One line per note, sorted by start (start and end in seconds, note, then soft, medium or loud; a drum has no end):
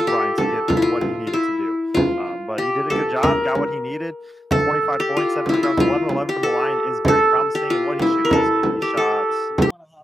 0.00 0.68 F4 medium
0.00 0.37 A4 medium
0.07 1.33 G4 medium
0.38 1.55 A4 medium
0.38 frame drum medium
0.68 0.82 F4 medium
0.68 frame drum medium
0.77 0.88 E4 medium
0.82 1.27 F4 medium
1.01 frame drum medium
1.27 1.39 F4 medium
1.33 2.00 E4 medium
1.94 3.29 F4 medium
1.94 frame drum medium
2.58 3.84 G4 medium
2.90 3.29 A4 medium
2.90 frame drum medium
3.23 4.35 A#4 medium
3.23 frame drum medium
3.55 frame drum medium
4.51 5.69 A4 loud
4.51 frame drum medium
5.00 6.25 G4 medium
5.17 5.53 F4 medium
5.46 5.60 E4 medium
5.46 frame drum medium
5.54 5.69 F4 medium
5.63 5.86 E4 medium
5.77 7.15 F4 medium
5.77 frame drum medium
6.09 frame drum medium
6.29 7.54 G4 medium
6.43 7.08 A4 medium
7.05 8.31 A4 loud
7.05 frame drum medium
7.55 8.80 G4 medium
7.70 8.08 F4 medium
8.00 9.41 E4 medium
8.00 frame drum medium
8.25 8.39 A#4 medium
8.31 8.97 A4 medium
8.31 frame drum medium
8.63 frame drum medium
8.82 9.62 G4 medium
8.97 9.71 A4 medium
9.58 9.71 G4 medium
9.58 frame drum medium